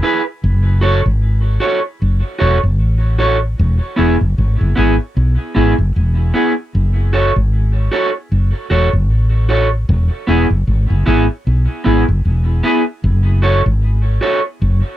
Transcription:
0.03 clean electric guitar E4 G#4 B4
0.44 fretless electric bass F#1
0.81 clean electric guitar F#4 A4 C#5
1.06 fretless electric bass G#1
1.60 clean electric guitar F#4 A4 C#5
2.02 fretless electric bass F#1
2.39 fretless electric bass E1, clean electric guitar F#4 A4 C#5
2.63 fretless electric bass F#1
2.81 fretless electric bass A1
3.19 clean electric guitar F#4 A4 C#5
3.59 fretless electric bass E1
3.96 fretless electric bass E1, clean electric guitar B3 E4 G#4
4.21 fretless electric bass F#1
4.38 fretless electric bass G#1
4.61 fretless electric bass F#1
4.76 fretless electric bass G#1, clean electric guitar B3 E4 G#4
5.17 fretless electric bass B1
5.55 fretless electric bass G#1, clean electric guitar B3 E4 G#4
5.78 fretless electric bass F#1
5.96 fretless electric bass E1
6.34 clean electric guitar B3 E4 G#4
6.75 fretless electric bass F#1
7.13 clean electric guitar F#4 A4 C#5
7.36 fretless electric bass G#1
7.92 clean electric guitar F#4 A4 C#5
8.32 fretless electric bass F#1
8.70 fretless electric bass E1, clean electric guitar F#4 A4 C#5
8.93 fretless electric bass F#1
9.10 fretless electric bass A1
9.49 clean electric guitar F#4 A4 C#5
9.89 fretless electric bass E1
10.27 fretless electric bass E1, clean electric guitar B3 E4 G#4
10.50 fretless electric bass F#1
10.67 fretless electric bass G#1
10.90 fretless electric bass F#1
11.06 fretless electric bass G#1, clean electric guitar B3 E4 G#4
11.47 fretless electric bass B1
11.84 fretless electric bass G#1, clean electric guitar B3 E4 G#4
12.08 fretless electric bass F#1
12.25 fretless electric bass E1
12.63 clean electric guitar B3 E4 G#4
13.04 fretless electric bass F#1
13.42 clean electric guitar F#4 A4 C#5
13.66 fretless electric bass G#1
14.21 clean electric guitar F#4 A4 C#5
14.62 fretless electric bass F#1

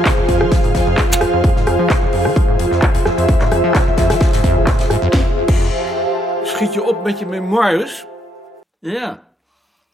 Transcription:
Already playing: synth drone F3, ambient pad F4 G#4 C5 F5
0.05 acid bass C3, kick, snare, clap, closed hi-hat
0.18 acid bass E2, closed hi-hat
0.29 acid bass F2, kick, closed hi-hat, open hi-hat
0.41 acid bass F3, cross-stick, closed hi-hat
0.52 acid bass F3, kick, snare, closed hi-hat
0.64 acid bass G#2, closed hi-hat
0.75 acid bass F2, kick, snare, closed hi-hat, open hi-hat
0.87 acid bass F2, closed hi-hat
0.98 kick, snare, clap, closed hi-hat
1.10 acid bass E2, closed hi-hat
1.21 acid bass F2, cross-stick, closed hi-hat, open hi-hat
1.33 acid bass F2, closed hi-hat
1.44 acid bass F2, kick, closed hi-hat
1.56 acid bass G#2, snare, closed hi-hat
1.67 acid bass F2, cross-stick, closed hi-hat, open hi-hat
1.79 acid bass F3, closed hi-hat
1.90 acid bass C3, kick, snare, clap, closed hi-hat
2.02 acid bass E2, closed hi-hat
2.07 ambient pad E5
2.13 acid bass F2, open hi-hat
2.25 acid bass F3, cross-stick, closed hi-hat
2.36 acid bass F3, kick, closed hi-hat
2.48 acid bass G#2, closed hi-hat
2.59 acid bass F2, closed hi-hat, open hi-hat
2.71 acid bass F2, snare, closed hi-hat
2.82 kick, clap, closed hi-hat
2.94 acid bass E2, closed hi-hat
3.05 acid bass F2, cross-stick, snare, open hi-hat
3.18 acid bass F2, closed hi-hat
3.28 kick, closed hi-hat
3.39 acid bass G#2, snare, clap
3.52 acid bass F2, cross-stick, closed hi-hat, open hi-hat
3.64 acid bass F3, closed hi-hat
3.75 acid bass C3, kick, snare, clap, closed hi-hat
3.87 acid bass E2, closed hi-hat
3.97 acid bass F2, kick, snare, closed hi-hat
4.10 acid bass F3, cross-stick, snare, closed hi-hat
4.21 acid bass F3, kick, snare, closed hi-hat
4.33 acid bass G#2, snare, closed hi-hat
4.44 acid bass F2, kick, closed hi-hat, open hi-hat
4.56 acid bass F1
4.67 acid bass A#2, kick, snare, clap, closed hi-hat
4.79 acid bass F2, snare, closed hi-hat
4.90 acid bass G#2, cross-stick, closed hi-hat
5.02 acid bass F2
5.13 acid bass F2, ambient pad G4, kick, snare
5.20 ambient pad C5
5.28 ambient pad F5
5.34 ambient pad A5
5.48 acid bass F2, kick, crash

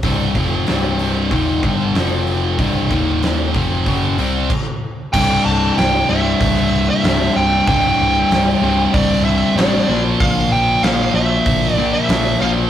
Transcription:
0.03 picked electric bass C1, overdriven electric guitar C2 G2 C3, kick, open hi-hat
0.35 picked electric bass F1, overdriven electric guitar F2 C3 F3, kick, open hi-hat
0.67 picked electric bass C1, overdriven electric guitar C2 G2 C3, snare, open hi-hat
0.99 open hi-hat
1.31 picked electric bass D#1, overdriven electric guitar D#2 A#2 D#3, kick, open hi-hat
1.63 picked electric bass G1, overdriven electric guitar G2 D3 G3, kick, open hi-hat
1.95 picked electric bass F1, overdriven electric guitar F2 C3 F3, snare, open hi-hat
2.27 open hi-hat
2.59 picked electric bass C1, overdriven electric guitar C2 G2 C3, kick, open hi-hat
2.91 picked electric bass D#1, overdriven electric guitar D#2 A#2 D#3, kick, open hi-hat
3.23 snare, open hi-hat
3.54 picked electric bass F1, overdriven electric guitar F2 C3 F3, kick, open hi-hat
3.86 picked electric bass F#1, overdriven electric guitar F#2 C#3 F#3, kick, open hi-hat
4.18 picked electric bass C2, overdriven electric guitar C3 G3 C4, open hi-hat
4.50 kick, crash
5.13 picked electric bass C1, overdriven electric guitar C2 G2 C3, lead electric guitar G5, kick, crash
5.45 picked electric bass C1, lead electric guitar A5
5.77 picked electric bass C1, lead electric guitar G5, snare, open hi-hat
6.09 picked electric bass C1, overdriven electric guitar C2 G2 C3, lead electric guitar E5
6.40 picked electric bass C1, kick, open hi-hat
6.90 lead electric guitar E5
7.04 picked electric bass C1, overdriven electric guitar C2 G2 C3, snare, open hi-hat
7.36 picked electric bass C1, lead electric guitar G5
7.67 picked electric bass C1, overdriven electric guitar C2 G2 C3, lead electric guitar G5, kick, open hi-hat
7.99 picked electric bass C1
8.30 picked electric bass C1, snare, open hi-hat
8.61 picked electric bass C1, overdriven electric guitar C2 G2 C3
8.94 picked electric bass C1, lead electric guitar D5, kick, open hi-hat
9.25 lead electric guitar E5
9.56 picked electric bass A1, overdriven electric guitar C2 G2 C3, lead electric guitar D5, snare, open hi-hat
9.88 picked electric bass A#1, overdriven electric guitar A#2 F3 A#3
10.20 picked electric bass A#1, lead electric guitar F5, kick, open hi-hat
10.51 picked electric bass A#1, lead electric guitar G5
10.83 picked electric bass A#1, overdriven electric guitar A#2 F3 A#3, lead electric guitar F5, snare, open hi-hat
11.14 picked electric bass A#1, lead electric guitar E5
11.46 picked electric bass A#1, kick, open hi-hat
11.74 overdriven electric guitar A#3, lead electric guitar D5
11.79 overdriven electric guitar A#2 F3
11.93 lead electric guitar E5
12.09 picked electric bass A#1, snare, open hi-hat
12.40 picked electric bass A#1, overdriven electric guitar A#2 F3 A#3, lead electric guitar F5

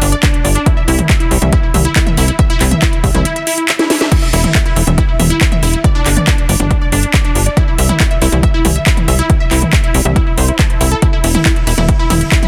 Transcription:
0.01 analog synth bass G1, synth pluck D4, open hi-hat
0.12 synth pluck D5, closed hi-hat
0.23 synth pluck D4, kick, clap, closed hi-hat
0.34 synth pluck D4, closed hi-hat
0.44 analog synth bass G1, synth pluck D5, open hi-hat
0.55 synth pluck D4, closed hi-hat
0.66 synth pluck E4, kick, closed hi-hat
0.77 synth pluck E5
0.88 analog synth bass C2, synth pluck E4, open hi-hat
0.98 synth pluck E4, closed hi-hat, mid tom
1.09 synth pluck E5, kick, clap, closed hi-hat
1.20 synth pluck E4, closed hi-hat
1.31 analog synth bass C2, synth pluck E4, open hi-hat
1.42 analog synth bass C2, synth pluck E5, closed hi-hat, mid tom
1.53 synth pluck E4, kick, closed hi-hat
1.63 synth pluck E4
1.74 analog synth bass C2, synth pluck E5, open hi-hat, mid tom
1.85 synth pluck E4, closed hi-hat
1.96 synth pluck E4, kick, clap, closed hi-hat
2.06 synth pluck E5, closed hi-hat, mid tom
2.17 analog synth bass C2, synth pluck E4, open hi-hat
2.28 synth pluck E4, closed hi-hat
2.39 synth pluck E5, kick, closed hi-hat
2.50 synth pluck E4, closed hi-hat
2.61 analog synth bass C2, synth pluck E4, clap, open hi-hat
2.71 synth pluck E5, closed hi-hat, mid tom
2.82 synth pluck E4, kick, clap, closed hi-hat
2.93 synth pluck E4, closed hi-hat
3.04 analog synth bass C2, synth pluck E5, kick, open hi-hat
3.14 analog synth bass C2, synth pluck E4, closed hi-hat, mid tom
3.25 synth pluck E4, closed hi-hat
3.36 synth pluck E5, closed hi-hat
3.47 synth pluck E4, open hi-hat
3.58 synth pluck E4, closed hi-hat
3.68 synth pluck E5, clap, closed hi-hat
3.79 synth pluck E4, snare, closed hi-hat
3.90 synth pluck E4, snare, open hi-hat
4.01 synth pluck E5, snare, closed hi-hat
4.12 synth pluck E4, kick, closed hi-hat, crash
4.22 synth pluck E5
4.33 analog synth bass E1, synth pluck E4, open hi-hat
4.44 synth pluck E4, closed hi-hat, mid tom
4.55 synth pluck E5, kick, clap, closed hi-hat
4.66 synth pluck E4, closed hi-hat
4.76 analog synth bass E1, synth pluck E4, open hi-hat
4.87 analog synth bass E1, synth pluck E5, closed hi-hat, mid tom
4.98 synth pluck E4, kick, closed hi-hat
5.09 synth pluck E4
5.20 analog synth bass E1, synth pluck E5, open hi-hat, mid tom
5.30 synth pluck E4, closed hi-hat
5.41 synth pluck E4, kick, clap, closed hi-hat
5.52 synth pluck E5, closed hi-hat, mid tom
5.63 analog synth bass E1, synth pluck E4, open hi-hat
5.73 synth pluck E4, closed hi-hat
5.84 synth pluck D5, kick, closed hi-hat
5.95 synth pluck D4
6.06 analog synth bass G1, synth pluck D4, clap, open hi-hat
6.17 synth pluck D5, closed hi-hat, mid tom
6.27 synth pluck D4, kick, clap, closed hi-hat
6.38 synth pluck D4, closed hi-hat
6.49 analog synth bass G1, synth pluck D5, open hi-hat
6.60 analog synth bass G1, synth pluck D4, closed hi-hat, mid tom
6.71 synth pluck D4, kick, closed hi-hat
6.82 synth pluck D5
6.92 analog synth bass G1, synth pluck D4, open hi-hat
7.03 synth pluck D4, closed hi-hat
7.14 synth pluck D5, kick, clap, closed hi-hat
7.25 synth pluck D4, closed hi-hat
7.35 analog synth bass G1, synth pluck D4, open hi-hat
7.46 synth pluck D5, closed hi-hat
7.57 synth pluck E4, kick, closed hi-hat
7.68 synth pluck E4
7.78 analog synth bass C2, synth pluck E5, open hi-hat
7.89 synth pluck E4, closed hi-hat, mid tom
8.00 kick, clap, closed hi-hat
8.11 synth pluck E5, closed hi-hat
8.22 analog synth bass C2, synth pluck E4, open hi-hat
8.32 analog synth bass C2, synth pluck E4, closed hi-hat, mid tom
8.43 synth pluck E5, kick, closed hi-hat
8.54 synth pluck E4
8.65 analog synth bass C2, synth pluck E4, open hi-hat, mid tom
8.76 synth pluck E5, closed hi-hat
8.86 synth pluck E4, kick, clap, closed hi-hat
8.97 synth pluck E4, closed hi-hat, mid tom
9.08 analog synth bass C2, synth pluck E5, open hi-hat
9.19 synth pluck E4, closed hi-hat
9.30 synth pluck E4, kick, closed hi-hat
9.40 synth pluck E5
9.51 analog synth bass C2, synth pluck E4, clap, open hi-hat
9.62 synth pluck E4, closed hi-hat, mid tom
9.73 synth pluck E5, kick, clap, closed hi-hat
9.84 synth pluck E4, closed hi-hat
9.94 analog synth bass C2, synth pluck E4, open hi-hat
10.05 analog synth bass C2, synth pluck E5, closed hi-hat, mid tom
10.16 synth pluck E4, kick, closed hi-hat
10.27 synth pluck E4
10.38 analog synth bass C2, synth pluck C5, open hi-hat
10.48 synth pluck E4, closed hi-hat
10.59 synth pluck A5, kick, clap, closed hi-hat
10.70 synth pluck E4, closed hi-hat
10.81 analog synth bass C2, synth pluck E4, open hi-hat
10.91 synth pluck A4, closed hi-hat
11.02 synth pluck E4, kick, closed hi-hat
11.13 synth pluck E4
11.24 analog synth bass E1, synth pluck E4, open hi-hat, ride
11.35 synth pluck E4, closed hi-hat, mid tom
11.45 synth pluck E4, kick, clap, closed hi-hat
11.56 synth pluck E4, closed hi-hat
11.67 analog synth bass E1, synth pluck E4, open hi-hat, ride
11.78 analog synth bass E1, synth pluck E4, closed hi-hat, mid tom
11.89 synth pluck E4, kick, closed hi-hat
11.99 synth pluck E4
12.10 analog synth bass E1, synth pluck E4, open hi-hat, mid tom, ride
12.21 synth pluck E4, closed hi-hat
12.32 synth pluck E4, kick, clap, closed hi-hat
12.43 synth pluck E4, closed hi-hat, mid tom

